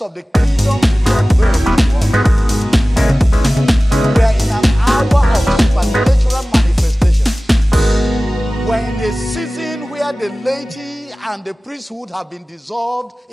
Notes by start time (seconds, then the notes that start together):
0.34 G#1 G#3 B3 D#4 F#4 A#4 A#5, kick, closed hi-hat, ride
0.47 closed hi-hat
0.59 G#2, open hi-hat
0.71 closed hi-hat
0.83 G#1, kick, snare, closed hi-hat, ride
1.06 G#2 G#3 B3 D#4 F#4 B4, snare, open hi-hat
1.19 G#2, closed hi-hat
1.30 D#2 E4 C#5 G5, kick, closed hi-hat, ride
1.42 G3 B3 C#4 E4 A#4, closed hi-hat
1.54 D#1, open hi-hat
1.66 D#1 G3 B3 C#4 E4 B4, closed hi-hat
1.78 D#2, kick, snare, closed hi-hat, ride
1.90 closed hi-hat
2.01 G#2 F#4 A#5, open hi-hat
2.13 G#2 G#3 B3 D#4 F#4 B4, closed hi-hat
2.24 G#1 G#3 B3 D#4 F#4 A#4, kick, closed hi-hat, ride
2.38 closed hi-hat
2.49 G#2, open hi-hat
2.62 closed hi-hat
2.73 G#1, kick, snare, closed hi-hat, ride
2.96 C#3 G#3 C#4 D#4 E4 A#4 D#5 E5, kick, open hi-hat
3.09 C#3, closed hi-hat
3.21 C#2, kick, closed hi-hat, ride
3.33 G#3 C#4 D#4 E4 B4, open hi-hat
3.44 C#3, snare, open hi-hat
3.57 C#3, closed hi-hat
3.68 C#2, kick, snare, closed hi-hat, ride
3.81 closed hi-hat
3.91 C#3 G#3 C#4 D#4 E4 B4, open hi-hat
4.04 C#3, closed hi-hat
4.15 G#1 G#3 B3 D#4 F#4 A#4 A#5, kick, closed hi-hat, ride
4.28 closed hi-hat
4.39 G#2, open hi-hat
4.52 closed hi-hat
4.63 G#1, kick, snare, closed hi-hat, ride
4.87 G#2 G#3 B3 D#4 F#4 B4, snare, open hi-hat
4.99 G#2, closed hi-hat
5.11 D#2 E4 B4 C#5 G5, kick, closed hi-hat, ride
5.23 G3 B3 C#4 E4 A#4, closed hi-hat
5.35 D#1, open hi-hat
5.47 D#1 G3 B3 C#4 E4 B4, closed hi-hat
5.59 D#2, kick, snare, closed hi-hat, ride
5.71 closed hi-hat
5.82 G#2 F#4 A#5, open hi-hat
5.94 G#2 G#3 B3 D#4 F#4 B4, closed hi-hat
6.06 kick, closed hi-hat, ride
6.19 closed hi-hat
6.30 open hi-hat
6.43 closed hi-hat
6.54 kick, snare, closed hi-hat, ride
6.78 kick, open hi-hat
6.90 closed hi-hat
7.02 kick, closed hi-hat, ride
7.14 open hi-hat
7.26 snare, open hi-hat
7.38 closed hi-hat
7.49 kick, snare, closed hi-hat, ride
7.62 closed hi-hat
7.72 G#1 G#3 B3 D#4 F#4 A#4 A#5, kick, crash